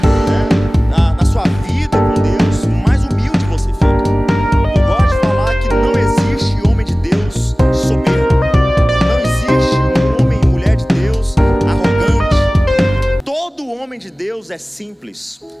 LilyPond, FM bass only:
\new Staff \with { instrumentName = "FM bass" } { \clef bass \time 4/4 \key g \minor \tempo 4 = 127 g,,8 g,,8 g,,8 a,,8 g,,8 g,,8 g,,8 f,,8 | g,,8 g,,8 g,,8 a,,8 g,,8 g,,8 g,,8 f,,8 | g,,8 g,,8 g,,8 g,,8 g,,8 f,,8 g,,8 f,,8 | g,,8 g,,8 g,,8 g,,8 g,,8 f,,8 g,,8 bes,,8 |
c,8 c,8 c,8 c,8 c,8 bes,,8 c,8 bes,,8 | c,8 c,8 c,8 c,8 c,8 bes,,8 c,8 f,,8 | g,,8 g,,8 g,,8 g,,8 g,,8 f,,8 g,,8 f,,8 | }